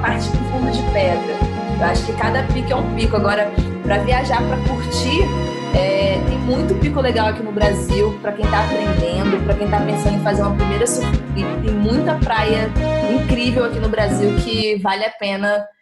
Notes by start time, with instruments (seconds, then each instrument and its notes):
Already playing: string section F#3 C#4 F4 G#4 A#4, violin section G#4 G#5
0.07 fingered electric bass F#1, grand piano G#3 A#3 F4, open hi-hat, cowbell
0.21 grand piano A#3 F4, closed hi-hat
0.34 fingered electric bass G#1, grand piano F#3, kick, snare, cowbell
0.47 closed hi-hat
0.60 fingered electric bass A#1, grand piano G#3 A#3 F4, open hi-hat
0.75 grand piano A#3 F4, closed hi-hat
0.87 fingered electric bass F#1, kick, closed hi-hat, cowbell
1.02 grand piano G#3 A#3 F4, closed hi-hat
1.15 open hi-hat, cowbell
1.29 grand piano F#3, closed hi-hat
1.41 fingered electric bass F#2, kick, snare, cowbell
1.55 grand piano G#3 A#3 F4, closed hi-hat
1.68 fingered electric bass C#2, grand piano F#3, open hi-hat
1.83 fingered electric bass F1, grand piano G#3 A#3 F4, closed hi-hat
1.95 fingered electric bass F#1, grand piano F#3, kick, closed hi-hat, cowbell
2.09 closed hi-hat
2.22 fingered electric bass F#1, grand piano G#3 A#3 F4, open hi-hat, cowbell
2.36 grand piano A#3 F4, closed hi-hat
2.49 fingered electric bass G#1, grand piano F#3, kick, snare, cowbell
2.64 closed hi-hat
2.76 fingered electric bass A#1, grand piano G#3 A#3 F4, open hi-hat
2.91 grand piano A#3 F4, closed hi-hat
3.04 fingered electric bass F#1, kick, closed hi-hat, cowbell
3.17 grand piano G#3 A#3 F4, closed hi-hat
3.31 open hi-hat, cowbell
3.45 grand piano F#3, closed hi-hat
3.57 fingered electric bass F#2, grand piano A#3 F4, kick, snare, cowbell
3.71 grand piano F#3, closed hi-hat
3.84 fingered electric bass C#2, string section C#3 G#3 B3 D#4, grand piano F3 B3 D#4, violin section B4 B5, open hi-hat
3.99 fingered electric bass C2, closed hi-hat
4.12 fingered electric bass C#2, grand piano C#3, kick, closed hi-hat, cowbell
4.25 closed hi-hat
4.39 fingered electric bass C#2, grand piano F3 B3 D#4, open hi-hat, cowbell
4.52 grand piano B3 D#4, closed hi-hat
4.66 grand piano C#3, kick, snare, cowbell
4.80 closed hi-hat
4.92 fingered electric bass F2, grand piano F3 B3 D#4, open hi-hat
5.07 grand piano B3 D#4, closed hi-hat
5.19 fingered electric bass C#2, kick, closed hi-hat, cowbell
5.33 grand piano F3 B3 D#4, closed hi-hat
5.47 open hi-hat, cowbell
5.61 grand piano C#3, closed hi-hat
5.73 fingered electric bass C#3, kick, snare, cowbell
5.87 grand piano F3 B3 D#4, closed hi-hat
6.00 fingered electric bass F2, grand piano C#3, open hi-hat
6.15 fingered electric bass C2, grand piano F3 B3 D#4, closed hi-hat
6.27 fingered electric bass C#2, grand piano C#3, kick, closed hi-hat, cowbell
6.41 closed hi-hat
6.54 fingered electric bass C#2, grand piano F3 B3 D#4, open hi-hat, cowbell
6.68 grand piano B3 D#4, closed hi-hat
6.81 fingered electric bass D#2, grand piano C#3, kick, snare, cowbell
6.96 closed hi-hat
7.08 fingered electric bass F2, grand piano F3 B3 D#4, open hi-hat
7.22 grand piano B3 D#4, closed hi-hat
7.62 fingered electric bass C#2, grand piano F3 B3, violin section B4 B5, kick, snare, crash
7.88 fingered electric bass C#2, violin section B4 B5, kick, snare, crash
8.42 fingered electric bass D#2, string section D#3 A#3 C#4 F4 G#4, grand piano D#3, horn section B3 D#4 F#4, violin section D#4 D#5, kick, crash, cowbell
8.56 closed hi-hat
8.70 grand piano F3 G#3 C#4, open hi-hat, cowbell
8.84 fingered electric bass D#2, grand piano G#3 C#4, horn section C#4 D#4 G#4, closed hi-hat
8.96 grand piano G#3 C#4, kick, snare, cowbell
9.11 fingered electric bass C#2, grand piano D#3, closed hi-hat
9.24 grand piano F3 G#3 C#4, horn section C#4 D#4 A#4, open hi-hat
9.38 fingered electric bass D#2, closed hi-hat
9.51 kick, closed hi-hat, cowbell
9.65 fingered electric bass D#2, violin section F#4 F#5, closed hi-hat
9.78 fingered electric bass D#3, grand piano F3 G#3 C#4, open hi-hat, cowbell
9.92 violin section G#4 G#5, closed hi-hat
10.05 fingered electric bass D#3, kick, snare, cowbell
10.19 closed hi-hat
10.31 fingered electric bass C#2, string section C#3 G#3 B3 D#4, grand piano F3 B3 D#4, open hi-hat
10.47 closed hi-hat
10.59 grand piano C#3, horn section C#4 F4 G#4, kick, closed hi-hat, cowbell
10.72 closed hi-hat
10.86 grand piano F3 B3 D#4, open hi-hat, cowbell
11.00 fingered electric bass C#2, grand piano B3 D#4, horn section F4 G#4 B4, closed hi-hat
11.13 grand piano B3 D#4, kick, snare, cowbell
11.27 fingered electric bass C#2, grand piano C#3, closed hi-hat
11.40 grand piano F3 B3 D#4, horn section F4 G#4 C#5, open hi-hat
11.54 fingered electric bass B1, closed hi-hat
11.68 kick, closed hi-hat, cowbell
11.82 fingered electric bass C#2, closed hi-hat
11.94 fingered electric bass C#3, grand piano F3 B3 D#4, open hi-hat, cowbell
12.10 closed hi-hat
12.21 kick, snare, cowbell
12.35 fingered electric bass C#2, horn section G#4 B4 D#5, closed hi-hat
12.47 fingered electric bass B1, grand piano G#3 C#4 D#4, open hi-hat
12.64 fingered electric bass A#1, closed hi-hat
12.76 fingered electric bass B1, grand piano B2 F#3, violin section D#4 D#5, kick, closed hi-hat, cowbell
12.89 closed hi-hat
13.02 grand piano G#3 C#4 D#4, open hi-hat, cowbell
13.17 fingered electric bass B1, grand piano C#4 D#4, closed hi-hat
13.29 grand piano C#4 D#4, kick, snare, cowbell
13.44 fingered electric bass G#1, grand piano B2 F#3, closed hi-hat
13.56 grand piano G#3 C#4 D#4, open hi-hat
13.70 fingered electric bass B1, closed hi-hat
13.84 kick, closed hi-hat, cowbell
13.97 fingered electric bass B1, violin section F#4 F#5, closed hi-hat
14.10 fingered electric bass B2, grand piano G#3 C#4 D#4, open hi-hat, cowbell
14.24 violin section F4 F5, closed hi-hat
14.37 kick, snare, cowbell
14.51 fingered electric bass G#2, closed hi-hat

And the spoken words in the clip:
parte com fundo de pedra. Eu acho que cada pico é um pico. Agora, para viajar, para curtir, é, tem muito pico legal aqui no Brasil, para quem está aprendendo, para quem está pensando em fazer uma primeira surf trip. Tem muita praia incrível aqui no Brasil que vale a pena.